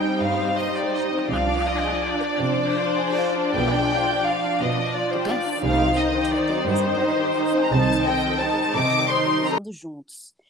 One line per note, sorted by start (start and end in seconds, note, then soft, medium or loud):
0.00 1.27 G3 soft
0.00 0.21 C4 soft
0.00 1.27 D#4 soft
0.00 1.27 C5 soft
0.00 0.20 G5 soft
0.20 1.10 G2 soft
0.20 0.39 G3 soft
0.20 0.57 F5 medium
0.38 0.57 C4 soft
0.56 0.75 D#4 soft
0.56 0.75 D#5 medium
0.74 0.93 G4 soft
0.74 0.94 D5 soft
0.92 1.12 D#4 soft
0.92 1.30 D#5 soft
1.11 1.28 C4 soft
1.29 2.00 C2 soft
1.29 2.19 C3 soft
1.29 5.59 F3 soft
1.29 1.47 C4 soft
1.29 5.63 D4 soft
1.29 5.58 D5 soft
1.29 1.66 F5 medium
1.47 1.66 D4 soft
1.66 1.85 F4 soft
1.66 2.03 D#5 soft
1.85 2.03 G#4 soft
2.02 2.21 F4 soft
2.02 2.39 D5 soft
2.20 2.39 D4 soft
2.38 3.34 C3 soft
2.38 2.58 C4 soft
2.38 3.55 C5 medium
2.57 2.77 D4 soft
2.77 2.97 F4 soft
2.97 3.17 G#4 soft
3.17 3.37 F4 soft
3.35 3.55 D4 soft
3.54 4.23 B1 soft
3.54 4.41 B2 medium
3.54 3.73 B3 soft
3.54 4.24 G5 medium
3.74 3.92 D4 soft
3.93 4.10 F4 soft
4.10 4.27 G4 soft
4.26 4.44 F4 soft
4.26 4.60 F5 medium
4.44 4.61 D4 soft
4.60 5.44 B2 medium
4.60 4.78 B3 soft
4.60 4.95 D#5 medium
4.79 4.95 D4 soft
4.95 5.12 F4 soft
4.95 5.12 D5 medium
5.11 5.29 G4 soft
5.11 5.29 C5 medium
5.28 5.46 F4 soft
5.28 5.63 D5 medium
5.47 5.63 D4 soft
5.62 6.29 C2 medium
5.62 6.48 C3 medium
5.62 7.68 D#3 soft
5.62 5.80 G3 soft
5.62 7.68 D#4 soft
5.62 7.68 C5 soft
5.62 5.96 F5 medium
5.81 5.98 C4 soft
5.96 6.15 D#4 soft
5.96 6.32 D#5 medium
6.15 6.33 G4 soft
6.32 6.50 D#4 soft
6.32 6.67 D5 medium
6.51 6.68 C4 soft
6.68 7.52 G2 medium
6.68 6.85 G3 soft
6.68 7.63 C5 medium
6.85 7.03 C4 soft
7.03 7.20 D#4 soft
7.20 7.37 G4 soft
7.37 7.54 D#4 soft
7.53 7.71 C4 soft
7.64 7.71 A#5 soft
7.71 8.36 C2 medium
7.71 8.60 C3 medium
7.71 8.04 D#3 soft
7.71 8.04 D#4 soft
7.71 8.03 C5 soft
7.71 8.06 A5 medium
8.04 8.38 D#3 soft
8.04 8.40 C4 soft
8.04 8.39 A4 soft
8.04 8.39 D#5 soft
8.04 8.40 G5 medium
8.38 8.73 D#3 soft
8.38 8.74 D#4 soft
8.38 8.74 C5 soft
8.38 8.74 A5 medium
8.74 9.58 C3 medium
8.74 9.08 D#3 soft
8.74 9.09 C4 soft
8.74 9.09 A4 soft
8.74 9.09 D#5 soft
8.74 9.09 D6 medium
9.08 9.42 D#3 soft
9.08 9.41 D#4 soft
9.08 9.41 C5 soft
9.08 9.44 C6 medium
9.44 9.58 D#3 soft
9.44 9.58 C4 soft
9.44 9.58 A4 soft
9.44 9.58 D#5 soft
9.44 9.58 A#5 medium